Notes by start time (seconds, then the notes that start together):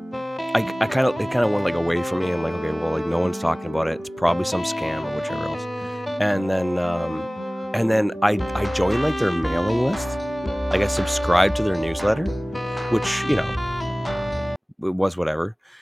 Already playing: F3 A3 C4 F4 A4
0.12 C3 C4
0.38 C4 E4
0.63 G3
0.89 D4 C5
1.15 C3 E4
1.41 D4 E4
1.67 G3
1.93 C4
2.19 G3 A3
2.44 D4
2.70 B3
2.96 A4
3.21 G3
3.48 G4
3.75 B3
4.00 D4
4.26 A2 C4
4.52 C4 E4
4.78 B3
5.03 D4 A4
5.29 A2 E4
5.54 B3 E4
5.81 B3
6.06 C4 D4
6.33 F3 C4
6.59 C4
6.84 A3
7.09 A4
7.36 G3
7.62 G4
7.87 D4
8.14 D4
8.37 C2 G3 C4 D4 C5, kick
8.65 G4, clap, tambourine
8.91 D4 G4, clap
9.17 tambourine
9.43 C4 F4, kick
9.68 C2 D4 E4, tambourine
9.94 B1 D4, clap
10.20 B1 G4, tambourine
10.43 C2 G3 C4 D4 C5, kick
10.71 G4, clap, tambourine
10.97 D4, clap
11.23 D2, tambourine
11.49 C4, kick
11.75 C2 D4, tambourine
12.00 B1 D4, clap
12.24 B1 B2 G3 E4, kick, tambourine
12.28 B4
12.53 B2 B3 B4
12.78 E4, clap, tambourine
13.03 G3 G4, clap
13.29 G1, tambourine
13.55 B2 F4, kick
13.80 B1 D4 E4, tambourine
14.06 A1 G3 D4, clap
14.32 D2 E4, tambourine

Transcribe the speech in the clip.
I, I kind of, it kind of went like away from me. I'm like, okay, well, like no one's talking about it. It's probably some scam or whichever else. And then, um, and then I, I joined like their mailing list. Like I subscribed to their newsletter, which, you know, it was whatever.